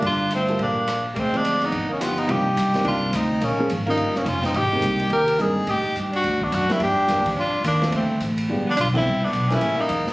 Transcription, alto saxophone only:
X:1
M:4/4
L:1/16
Q:"Swing" 1/4=213
K:Gm
V:1 name="Alto saxophone"
D4 A,4 B,6 z3/2 G,/2 | _A,2 A,4 =B,4 _B,2 =B,2 B,2 | [K:Cm] E8 D4 C4 | B,4 z2 B,4 B,2 _D2 C2 |
E8 G4 E4 | E4 z2 D4 =B,2 D2 C2 | D8 D4 B,4 | =A,4 z6 =B,2 D2 C2- |
C2 =B,4 _D4 _B,4 z2 |]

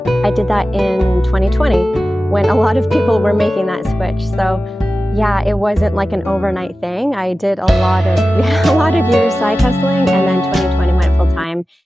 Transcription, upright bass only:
X:1
M:4/4
L:1/8
Q:1/4=63
K:F#phr
V:1 name="Upright bass" clef=bass
B,,,2 B,,,2 F,,4 | A,,,2 A,,,2 E,,2 z2 | F,,4 F,2 C,,2 |]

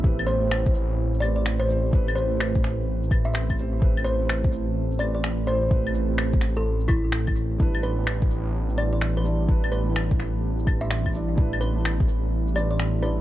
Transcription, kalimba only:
X:1
M:4/4
L:1/16
Q:"Swing 16ths" 1/4=127
K:Ephr
V:1 name="Kalimba"
z2 c2 z6 d d z c2 z | z2 c2 z6 z e e z3 | z2 c2 z6 d d z2 c2- | c z6 A2 z E3 z3 |
z2 B2 z6 d d z B2 z | z2 B2 z6 z e e z3 | z2 B2 z6 d d z2 B2 |]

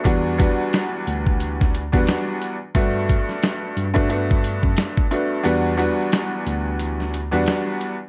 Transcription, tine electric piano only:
X:1
M:4/4
L:1/16
Q:"Swing 16ths" 1/4=89
K:Em
V:1 name="Tine electric piano" clef=bass
E,,3 z3 D,,4- D,, E,, z4 | G,,3 z3 G,,4- G,, F,, z4 | E,,3 z3 D,,4- D,, E,, z4 |]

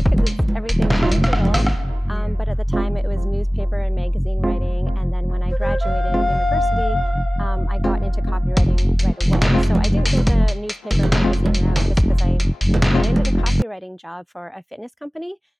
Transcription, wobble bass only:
X:1
M:4/4
L:1/8
Q:"Swing 16ths" 1/4=141
K:Ebmix
V:1 name="Wobble bass" clef=bass
E,,, z2 E,,,2 F,,,2 A,,, | F,,,8- | F,,,8- | F,,,8- |
F,,,8 | F,,,2 z F,,,4- F,,,- | F,,, z2 F,,,4- F,,, | F,,,2 z F,,,4- F,,, |]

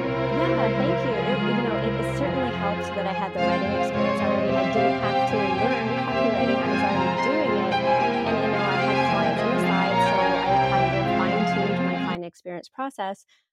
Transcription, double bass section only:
X:1
M:2/4
L:1/8
Q:1/4=110
K:Fm
V:1 name="Double bass section" clef=bass
C,,4 | D,,2 C,,2 | F,,3 z | F,,, F,,, F,,, F,,, |
=E,,, E,,, E,,, E,,, | =E,,, E,,, E,,, E,,, | F,,, F,,, F,,, F,,, | =E,,,2 F,,,2- |
F,,,4 | B,,,2 C,,2 | F,,,3 z |]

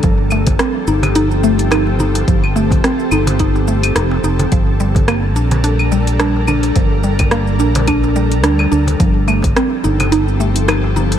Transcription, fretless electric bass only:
X:1
M:4/4
L:1/8
Q:"Swing 16ths" 1/4=107
K:Fmix
V:1 name="Fretless electric bass" clef=bass
G,,,2 z G,,,4- G,,, | G,,,2 z G,,,3 F,,, F,,, | G,,,3 B,,,4- B,,, | G,,,3 B,,,3 D,, D,, |
G,,,2 z G,,,4- G,,, |]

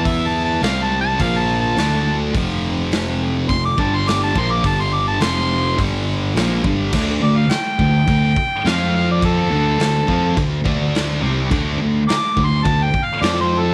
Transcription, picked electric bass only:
X:1
M:4/4
L:1/8
Q:1/4=105
K:Dm
V:1 name="Picked electric bass" clef=bass
E,,2 C,,2 B,,,2 D,,2 | F,,,4 F,,, G,,,2 B,,, | G,,,2 F,,,2 G,,,2 B,,, G,,, | D,, D,, z D,, D,, z F,,2- |
F,, D,, D,, F,, D,, D,,2 C,, | D,, D,, z D,, D,, z F,,2 |]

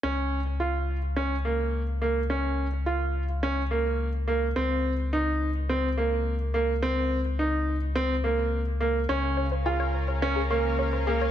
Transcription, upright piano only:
X:1
M:4/4
L:1/8
Q:1/4=106
K:Db
V:1 name="Upright piano"
D2 F2 D B,2 B, | D2 F2 D B,2 B, | C2 E2 C B,2 B, | C2 E2 C B,2 B, |
D2 F2 D B,2 B, |]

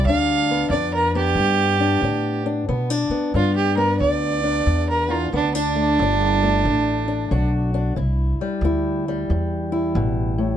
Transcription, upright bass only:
X:1
M:4/4
L:1/8
Q:"Swing" 1/4=91
K:Gmix
V:1 name="Upright bass" clef=bass
D,,2 F,,2 G,,2 A,,2 | B,, z G,,2 D,,2 E,,2 | D,,2 G,,,2 A,,,2 B,,,2 | C,, z D,,2 E,,2 A,,,2 |]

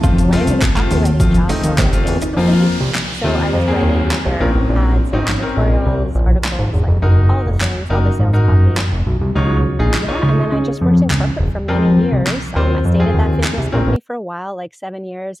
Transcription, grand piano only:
X:1
M:4/4
L:1/16
Q:1/4=103
K:Fphr
V:1 name="Grand piano"
[=A,CF] z [A,CF] z2 [A,CF] z2 [A,CF] z [A,CE] z2 [A,CF] z2 | [B,CF]3 z3 [B,CF] z2 [B,CA]3 z2 [CDB]2- | [CDB]2 z [CDE] z [CDB]4 z6 z | [EGB]3 z3 [EGB] z2 [EGB]3 z4 |
[EFd] z2 [EFA] z [EFd]4 z6 z | [CFB]3 z3 [CFc] z2 [CFA]3 z2 [CDB]2 |]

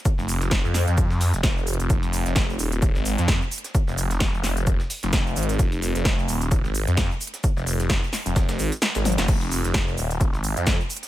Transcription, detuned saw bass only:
X:1
M:4/4
L:1/16
Q:"Swing 16ths" 1/4=130
K:Fm
V:1 name="Detuned saw bass" clef=bass
z F,,,4 F,,2 F,,4 F,,, F,,,3 F,,, | F,,,3 F,,,3 E,,,3 A,,,2 F,,2 z3 | z F,,,4 F,,,4 z2 F,,,3 A,,,2 | F,,,3 F,,,3 E,,,3 A,,,2 F,,2 z3 |
z F,,,4 z2 F,,,3 A,,, z2 A,,,2 F,,, | F,,,3 F,,,3 E,,,3 A,,,2 F,,2 z3 |]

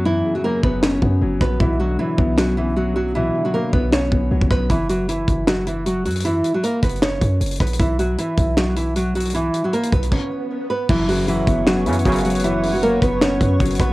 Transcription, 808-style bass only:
X:1
M:4/4
L:1/16
Q:1/4=155
K:F#phr
V:1 name="808-style bass" clef=bass
F,,2 z4 F,,,4 F,,2 F,,,2 ^A,,,2 | B,,,4 z2 B,,,8- B,,,2- | B,,,2 z4 B,,,4 B,,,2 B,,, B,,, B,,,2 | F,,,6 F,,,8 F,,2- |
F,,2 z4 F,,,4 F,,2 F,,,2 ^A,,,2 | B,,,4 z2 B,,,8- B,,,2- | B,,,2 z4 B,,,2 z8 | F,,,6 F,,,4 F,,2 F,,,4- |
F,,,6 F,,,4 F,,2 F,,,2 ^A,,,2 |]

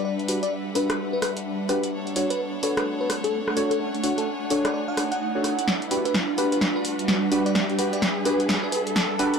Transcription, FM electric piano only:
X:1
M:4/4
L:1/16
Q:"Swing 16ths" 1/4=128
K:Edor
V:1 name="FM electric piano"
d z2 d z2 B z2 B B z4 z | z3 B z2 B B z B z A3 z A | A z2 A z3 d d f z f4- f | z3 B z2 B B z B z4 z d |
d z2 d z2 B z2 B B z4 z |]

